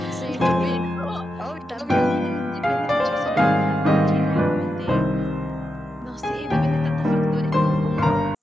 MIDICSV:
0, 0, Header, 1, 2, 480
1, 0, Start_track
1, 0, Key_signature, -3, "minor"
1, 0, Tempo, 511509
1, 415, Time_signature, 3, 2, 24, 8
1, 882, Tempo, 490597
1, 3762, Tempo, 526316
1, 6642, Tempo, 504626
1, 7886, End_track
2, 0, Start_track
2, 0, Title_t, "Grand piano"
2, 0, Program_c, 0, 0
2, 0, Control_c, 0, 64, 127
2, 0, Note_on_c, 0, 44, 52
2, 0, Note_on_c, 0, 53, 45
2, 0, Note_on_c, 0, 56, 41
2, 0, Note_on_c, 0, 60, 45
2, 0, Note_on_c, 0, 63, 61
2, 0, Note_on_c, 0, 68, 54
2, 0, Note_on_c, 0, 72, 74
2, 0, Note_on_c, 0, 75, 71
2, 363, Note_off_c, 0, 44, 0
2, 364, Note_off_c, 0, 53, 0
2, 365, Note_off_c, 0, 63, 0
2, 371, Note_off_c, 0, 56, 0
2, 372, Note_on_c, 0, 41, 47
2, 377, Note_off_c, 0, 60, 0
2, 380, Note_off_c, 0, 72, 0
2, 385, Note_on_c, 0, 53, 38
2, 387, Note_on_c, 0, 80, 90
2, 390, Note_on_c, 0, 56, 40
2, 394, Note_on_c, 0, 72, 74
2, 399, Note_on_c, 0, 60, 40
2, 431, Control_c, 0, 64, 0
2, 435, Note_off_c, 0, 68, 0
2, 438, Note_off_c, 0, 75, 0
2, 592, Control_c, 0, 64, 127
2, 1781, Note_off_c, 0, 41, 0
2, 1788, Note_off_c, 0, 53, 0
2, 1791, Note_off_c, 0, 56, 0
2, 1793, Note_off_c, 0, 72, 0
2, 1795, Note_off_c, 0, 60, 0
2, 1814, Note_on_c, 0, 43, 58
2, 1819, Note_on_c, 0, 53, 43
2, 1824, Note_on_c, 0, 79, 102
2, 1828, Note_off_c, 0, 80, 0
2, 1830, Note_on_c, 0, 56, 43
2, 1835, Note_on_c, 0, 59, 39
2, 1846, Note_on_c, 0, 71, 73
2, 1862, Control_c, 0, 64, 0
2, 2008, Control_c, 0, 64, 127
2, 2523, Note_off_c, 0, 71, 0
2, 2540, Note_on_c, 0, 77, 85
2, 2547, Note_on_c, 0, 68, 54
2, 2551, Note_off_c, 0, 79, 0
2, 2780, Note_off_c, 0, 68, 0
2, 2790, Note_on_c, 0, 74, 94
2, 2794, Note_off_c, 0, 77, 0
2, 2897, Note_on_c, 0, 72, 68
2, 2919, Note_off_c, 0, 74, 0
2, 3020, Note_on_c, 0, 74, 65
2, 3031, Note_off_c, 0, 72, 0
2, 3150, Note_on_c, 0, 75, 66
2, 3152, Note_off_c, 0, 74, 0
2, 3230, Note_off_c, 0, 43, 0
2, 3233, Note_off_c, 0, 53, 0
2, 3238, Note_off_c, 0, 56, 0
2, 3241, Note_off_c, 0, 59, 0
2, 3247, Note_on_c, 0, 44, 54
2, 3253, Note_on_c, 0, 51, 45
2, 3261, Note_on_c, 0, 77, 106
2, 3266, Note_on_c, 0, 55, 48
2, 3276, Note_off_c, 0, 75, 0
2, 3280, Note_on_c, 0, 68, 74
2, 3282, Note_on_c, 0, 60, 48
2, 3301, Control_c, 0, 64, 0
2, 3433, Control_c, 0, 64, 127
2, 3713, Note_off_c, 0, 44, 0
2, 3717, Note_off_c, 0, 51, 0
2, 3726, Note_off_c, 0, 68, 0
2, 3728, Note_on_c, 0, 44, 59
2, 3731, Note_off_c, 0, 55, 0
2, 3732, Note_on_c, 0, 51, 51
2, 3742, Note_off_c, 0, 60, 0
2, 3742, Note_on_c, 0, 75, 77
2, 3745, Note_on_c, 0, 55, 51
2, 3750, Note_off_c, 0, 77, 0
2, 3752, Note_on_c, 0, 67, 55
2, 3756, Note_on_c, 0, 60, 51
2, 4191, Note_off_c, 0, 67, 0
2, 4192, Note_on_c, 0, 43, 44
2, 4192, Note_on_c, 0, 53, 33
2, 4199, Note_off_c, 0, 44, 0
2, 4200, Note_off_c, 0, 51, 0
2, 4200, Note_on_c, 0, 56, 37
2, 4204, Note_on_c, 0, 71, 65
2, 4207, Note_off_c, 0, 55, 0
2, 4212, Note_off_c, 0, 60, 0
2, 4215, Note_on_c, 0, 62, 54
2, 4219, Note_off_c, 0, 75, 0
2, 4246, Control_c, 0, 64, 0
2, 4402, Control_c, 0, 64, 127
2, 4665, Note_on_c, 0, 36, 45
2, 4669, Note_off_c, 0, 62, 0
2, 4673, Note_on_c, 0, 51, 37
2, 4677, Note_off_c, 0, 43, 0
2, 4677, Note_off_c, 0, 53, 0
2, 4679, Note_on_c, 0, 72, 69
2, 4681, Note_off_c, 0, 56, 0
2, 4684, Note_on_c, 0, 55, 38
2, 4689, Note_on_c, 0, 60, 37
2, 4695, Note_on_c, 0, 63, 49
2, 4698, Note_off_c, 0, 71, 0
2, 4729, Control_c, 0, 64, 0
2, 4917, Control_c, 0, 64, 127
2, 5883, Note_off_c, 0, 63, 0
2, 5905, Note_on_c, 0, 80, 71
2, 5911, Note_off_c, 0, 72, 0
2, 5915, Note_on_c, 0, 68, 52
2, 6106, Note_off_c, 0, 36, 0
2, 6110, Note_off_c, 0, 51, 0
2, 6116, Note_off_c, 0, 55, 0
2, 6118, Note_off_c, 0, 60, 0
2, 6142, Note_off_c, 0, 68, 0
2, 6151, Note_on_c, 0, 79, 71
2, 6154, Note_off_c, 0, 80, 0
2, 6158, Note_on_c, 0, 67, 57
2, 6161, Note_on_c, 0, 27, 48
2, 6162, Note_on_c, 0, 39, 54
2, 6182, Control_c, 0, 64, 0
2, 6368, Control_c, 0, 64, 127
2, 6647, Note_on_c, 0, 55, 48
2, 6650, Note_on_c, 0, 51, 53
2, 6660, Note_on_c, 0, 58, 58
2, 7080, Note_off_c, 0, 67, 0
2, 7087, Note_off_c, 0, 55, 0
2, 7089, Note_off_c, 0, 51, 0
2, 7094, Note_off_c, 0, 58, 0
2, 7101, Note_on_c, 0, 84, 86
2, 7115, Note_off_c, 0, 79, 0
2, 7117, Note_on_c, 0, 72, 70
2, 7120, Note_on_c, 0, 51, 41
2, 7127, Note_on_c, 0, 55, 41
2, 7128, Note_on_c, 0, 58, 43
2, 7503, Note_off_c, 0, 72, 0
2, 7523, Note_off_c, 0, 84, 0
2, 7532, Note_on_c, 0, 43, 58
2, 7537, Note_on_c, 0, 84, 65
2, 7561, Note_off_c, 0, 27, 0
2, 7562, Note_off_c, 0, 39, 0
2, 7563, Note_off_c, 0, 51, 0
2, 7566, Note_off_c, 0, 55, 0
2, 7566, Note_off_c, 0, 58, 0
2, 7576, Note_on_c, 0, 82, 73
2, 7586, Note_on_c, 0, 70, 56
2, 7603, Note_off_c, 0, 84, 0
2, 7604, Note_on_c, 0, 31, 55
2, 7620, Control_c, 0, 64, 0
2, 7765, Control_c, 0, 64, 127
2, 7886, Note_off_c, 0, 31, 0
2, 7886, Note_off_c, 0, 43, 0
2, 7886, Note_off_c, 0, 70, 0
2, 7886, Note_off_c, 0, 82, 0
2, 7886, End_track
0, 0, End_of_file